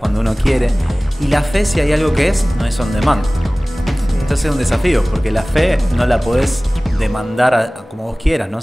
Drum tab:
CC |----------------|----------------|----------------|----------------|
RD |xxxxxxxxxxxxxxxx|xxxxxxxxxxxxxxxx|xxxxxxxxxxxxxxxx|xxxxxxxxxxxxxxxx|
HH |xxoxxxoxxxoxxxox|xxoxxxoxxxoxxxox|xxoxxxoxxxoxxxox|xxoxxxoxxxoxxxox|
TB |x-x-x-x-x-x-x-x-|x-x-x-x-x-x-x-x-|x-x-x-x-x-x-x-x-|x-x-x-x-x-x-x-x-|
SD |---ooo------o---|-o-oo-o-----o---|---ooo------o---|-o-oo-o-----o---|
T2 |-----oo---------|-----oo---------|-----oo---------|-----oo---------|
BD |o---o---o---o---|o---o---o---o---|o---o---o---o---|o---o---o---o---|

CC |x---------------|
RD |----------------|
HH |----------------|
TB |----------------|
SD |----------------|
T2 |----------------|
BD |o---------------|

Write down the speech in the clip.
cuando uno quiere. Y la fe, si hay algo que es, no es on demand. Entonces es un desafío, porque la fe no la podés demandar como vos quieras, ¿no?